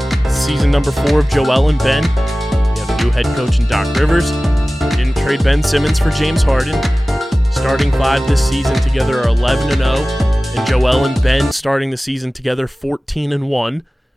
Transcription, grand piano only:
0.25 C3 E4 G4 A#4 C5
0.60 C3 E4 G4 A#4 C5
0.97 C3 E4 G4 A#4 E5
1.32 A3 E4 G4 A4 G5
1.80 A3 E4 G4 A4 C#5
2.17 A3 E4 G4 A4 C#5
2.52 A3 E4 G4 A4 C#5
2.89 A3 E4 G4 A4 G5
3.24 D3 E4 F4 A4 F5
3.72 D3 E4 F4 A4 D5
4.09 D3 E4 F4 A4 D5
4.44 D3 E4 F4 A4 D5
4.81 D3 E4 F4 A4 F5
5.16 G3 F4 G4 A#4 F5
5.64 G3 F4 G4 A#4 D5
6.01 G3 F4 G4 A#4 D5
6.36 G3 F4 G4 A#4 D5
6.73 G3 F4 G4 A#4 F5
7.08 F4 G4 A#4 F5
7.56 C3 E4 G4 A#4 C5
7.93 C3 E4 G4 A#4 C5
8.28 C3 E4 G4 A#4 C5
8.65 C3 E4 G4 A#4 E5
9.00 A3 E4 G4 A4 G5
9.48 A3 E4 G4 A4 C#5
9.85 A3 E4 G4 A4 C#5
10.20 A3 E4 G4 A4 C#5
10.57 A3 E4 G4 A4 G5
10.92 D3 E4 F4 A4 F5
11.40 D3 E4 F4 A4 D5

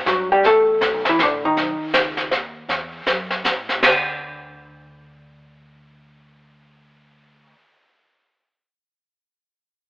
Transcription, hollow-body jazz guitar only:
0.07 F#3 F#4
0.32 G3 G4
0.46 A3 A4
1.09 E3 E4
1.23 D3 D4
1.45 D#3 D#4
3.85 D3

